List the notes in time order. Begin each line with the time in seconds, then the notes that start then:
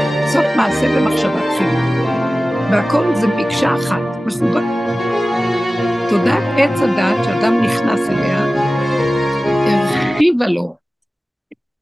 Already playing: D2 D3 F3 D4 G4 A#4 D5 A#5
0.21 F4 A#4 D5 A#5
0.43 G4 A#4 G5
0.65 D#2 D#3 G3 C4 D#4 G4 C5 D#5
0.89 G4 A#4 G5
1.11 F4 A4 F5
1.22 G4 A#4 G5
1.33 A4 C5 A5
1.55 E1 E2 A#3 C#4 E4 G4 A#4 C#5 G5
2.02 F1 F2 A3 C4 F4 A4 C5
2.50 A#1 A#2 A#3 C4 D4 D#4 F4 C5 D5
2.98 A#3 D4 A#4
3.46 F1 F2
4.39 A#1 A#2 A#3 C#4 F4 C#5
4.63 A#3 F4 C#5
4.85 A#1 A#2 A#3 F4 C#5
5.00 F#4
5.09 A#3 F4 G#4 C#5
5.30 A#1 A#2 A#3 F4 F#4 C#5
5.55 A#3 F4 C#5
5.77 A#1 A#2 A#3 F4 C#5
6.01 A#3 F4 C#5
6.22 A1 A2 C4 D#4 F4 C5
6.45 C4 C#4 F4 C5
6.69 A1 A2 C4 F4 C5
6.93 C4 F4 C5
7.16 A#1 A#2 A#3 C#4 F4 C#5
7.39 A#3 F4 C#5
7.61 A#1 A#2 A#3 F4 C#5
7.84 A#3 F4 C#5
8.07 C#2 C#3 G#3 F4 C#5
8.30 G#3 F4 C#5
8.53 C#2 C#3 G#3 F4 G#4 C#5
8.66 A#4
8.75 G#3 F4 C5 C#5
8.98 C#2 C#3 G#3 F4 A#4 C#5
9.21 G#3 F4 C#5
9.43 C#2 C#3 G#3 F4 G#4 C#5
9.67 G#3 F4 C#5
9.90 C2 C3 G#3 C4 D#4 F#4 D#5
10.12 G#3 D#4 F4 D#5